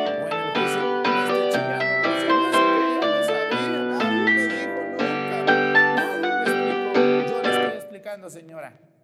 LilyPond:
<<
  \new Staff \with { instrumentName = "Mandolin" } { \time 3/4 \key g \major \tempo 4 = 122 d''8 a'8 b'4 b'8 d''8 | g''8 e''8 d''8 c''8 c''4 | d''8 a'8 b'4 a'8 g'8~ | g'2 g''8 a''8 |
g''8 fis''8 g''4 r4 | d''8 r2 r8 | }
  \new Staff \with { instrumentName = "Steel-string acoustic guitar" } { \time 3/4 \key g \major << { r4 <d g b g'>8 <b g'>8 <d g b g'>8 <b g'>8 | r4 <e g c' e'>8 <c' e'>8 <e g c' e'>8 <c' e'>8 | r2. | r4 <d g b g'>4 <d g b g'>4 |
r4 <d g b g'>8 <b g'>8 <d g b g'>8 <b g'>8 | <g, b, d g b g'>8 r2 r8 | } \\ { g,2 r4 | c2 r4 | d4 b,4 a,4 | g,2 r4 |
g,2 r4 | r2. | } >> }
  \new Staff \with { instrumentName = "Upright bass" } { \clef bass \time 3/4 \key g \major g,,2. | c,2. | d,4 b,,4 a,,4 | g,,2. |
g,,2. | g,,8 r2 r8 | }
>>